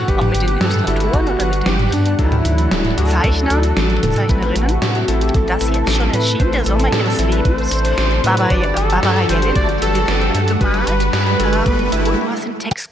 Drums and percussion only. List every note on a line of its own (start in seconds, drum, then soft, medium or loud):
0.08 kick loud
0.08 closed hi-hat medium
0.21 closed hi-hat soft
0.21 mid tom loud
0.35 closed hi-hat medium
0.48 closed hi-hat soft
0.61 snare loud
0.61 closed hi-hat medium
0.74 closed hi-hat soft
0.74 mid tom medium
0.87 closed hi-hat medium
1.00 closed hi-hat soft
1.14 kick loud
1.14 closed hi-hat medium
1.27 closed hi-hat soft
1.40 closed hi-hat medium
1.53 closed hi-hat soft
1.66 snare loud
1.66 closed hi-hat medium
1.79 closed hi-hat soft
1.79 mid tom medium
1.92 closed hi-hat medium
2.06 closed hi-hat soft
2.19 kick loud
2.19 closed hi-hat medium
2.32 closed hi-hat soft
2.32 mid tom medium
2.45 closed hi-hat medium
2.58 closed hi-hat medium
2.71 snare loud
2.71 closed hi-hat medium
2.85 closed hi-hat soft
2.85 mid tom medium
2.98 closed hi-hat medium
3.11 closed hi-hat soft
3.24 kick loud
3.24 closed hi-hat medium
3.37 closed hi-hat soft
3.50 closed hi-hat medium
3.63 closed hi-hat medium
3.77 snare loud
3.77 closed hi-hat medium
3.77 high tom medium
3.90 closed hi-hat soft
3.90 high tom medium
4.03 closed hi-hat medium
4.03 mid tom medium
4.16 closed hi-hat soft
4.16 mid tom medium
4.29 kick loud
4.29 closed hi-hat medium
4.42 closed hi-hat soft
4.42 mid tom medium
4.56 closed hi-hat medium
4.69 closed hi-hat medium
4.82 snare loud
4.82 closed hi-hat medium
4.95 closed hi-hat soft
5.08 closed hi-hat medium
5.21 closed hi-hat medium
5.34 kick loud
5.34 closed hi-hat medium
5.48 closed hi-hat soft
5.61 closed hi-hat medium
5.74 closed hi-hat medium
5.87 snare loud
5.87 closed hi-hat medium
6.00 closed hi-hat soft
6.00 mid tom medium
6.13 closed hi-hat medium
6.27 closed hi-hat medium
6.40 kick loud
6.40 closed hi-hat medium
6.53 closed hi-hat soft
6.53 mid tom medium
6.66 closed hi-hat loud
6.79 closed hi-hat medium
6.92 snare loud
6.92 closed hi-hat medium
7.06 closed hi-hat soft
7.19 closed hi-hat medium
7.32 closed hi-hat medium
7.45 kick loud
7.45 closed hi-hat medium
7.58 closed hi-hat soft
7.71 closed hi-hat loud
7.85 closed hi-hat medium
7.98 snare loud
7.98 closed hi-hat medium
8.11 closed hi-hat soft
8.24 closed hi-hat medium
8.24 mid tom medium
8.37 closed hi-hat medium
8.50 kick loud
8.50 closed hi-hat medium
8.63 closed hi-hat soft
8.63 mid tom medium
8.77 closed hi-hat medium
8.90 closed hi-hat medium
9.03 snare loud
9.03 closed hi-hat medium
9.16 closed hi-hat soft
9.29 closed hi-hat medium
9.42 closed hi-hat soft
9.55 kick loud
9.55 closed hi-hat medium
9.69 closed hi-hat soft
9.82 closed hi-hat medium
9.95 closed hi-hat medium
10.08 snare loud
10.08 closed hi-hat medium
10.21 closed hi-hat soft
10.21 mid tom medium
10.35 closed hi-hat medium
10.48 closed hi-hat medium
10.61 kick loud
10.61 closed hi-hat medium
10.74 closed hi-hat soft
10.74 mid tom loud
10.87 closed hi-hat medium
11.00 closed hi-hat soft
11.13 snare loud
11.13 closed hi-hat medium
11.26 closed hi-hat soft
11.40 closed hi-hat medium
11.53 closed hi-hat soft
11.66 kick loud
11.66 closed hi-hat medium
11.79 closed hi-hat soft
11.92 closed hi-hat medium
12.05 closed hi-hat medium